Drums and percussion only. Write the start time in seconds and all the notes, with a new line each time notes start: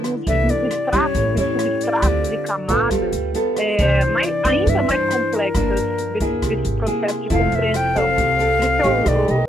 0.04 cross-stick, closed hi-hat
0.27 kick, closed hi-hat
0.49 closed hi-hat
0.71 cross-stick, closed hi-hat
0.93 kick, closed hi-hat
1.15 kick, closed hi-hat
1.37 closed hi-hat
1.59 cross-stick, closed hi-hat
1.81 closed hi-hat
2.02 kick, cross-stick, closed hi-hat
2.24 closed hi-hat
2.46 closed hi-hat
2.69 kick, closed hi-hat
2.91 kick, cross-stick, closed hi-hat
3.13 closed hi-hat
3.35 closed hi-hat
3.56 cross-stick, closed hi-hat
3.79 kick, closed hi-hat
4.01 closed hi-hat
4.23 cross-stick, closed hi-hat
4.45 kick, closed hi-hat
4.67 kick, closed hi-hat
4.89 closed hi-hat
5.11 cross-stick, closed hi-hat
5.32 closed hi-hat
5.55 kick, cross-stick, closed hi-hat
5.77 closed hi-hat
5.98 closed hi-hat
6.20 kick, closed hi-hat
6.42 kick, cross-stick, closed hi-hat
6.65 closed hi-hat
6.86 closed hi-hat
7.08 cross-stick, closed hi-hat
7.30 kick, closed hi-hat
7.52 closed hi-hat
7.74 cross-stick, closed hi-hat
7.96 kick, closed hi-hat
8.18 kick, closed hi-hat
8.40 closed hi-hat
8.62 cross-stick, closed hi-hat
8.84 kick, closed hi-hat
9.06 kick, cross-stick, closed hi-hat
9.28 closed hi-hat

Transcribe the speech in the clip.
nos, nos estratos e substratos e camadas é, mais, ainda mais complexas desse, desse, processo de compreensão. Por isso que eu, eu,